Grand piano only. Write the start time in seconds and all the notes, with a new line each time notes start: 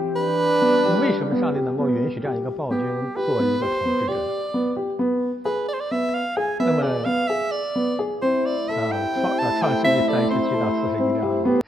Already playing: G4
0.62 B3
0.85 G4
1.32 B3
1.55 G4
1.79 B3
2.25 G4
2.71 B3
3.16 G4
3.39 B3
3.62 G4
3.85 B3
4.08 G4
4.54 B3
4.77 G4
4.99 B3
5.45 G#4
5.91 B3
6.37 G#4
6.60 B3
6.83 G#4
7.06 B3
7.30 G#4
7.76 B3
7.99 G#4
8.22 C4
8.69 A4
9.16 C4
9.62 A4
9.85 C4
10.08 A4
10.31 C4
10.54 A4
10.99 C4
11.22 G4
11.45 B3